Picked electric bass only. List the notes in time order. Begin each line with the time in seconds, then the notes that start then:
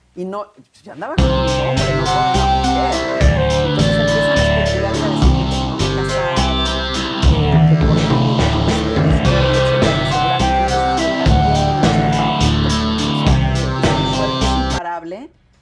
1.18 C2
1.77 G1
2.35 C2
3.21 D1
3.79 A1
4.37 D1
5.23 C2
5.80 G1
6.37 C2
7.23 D1
7.81 A1
8.40 D1
9.25 C2
9.82 G1
10.40 C2
11.26 D1
11.83 A1
12.41 D1
13.27 C2
13.84 G1
14.41 C2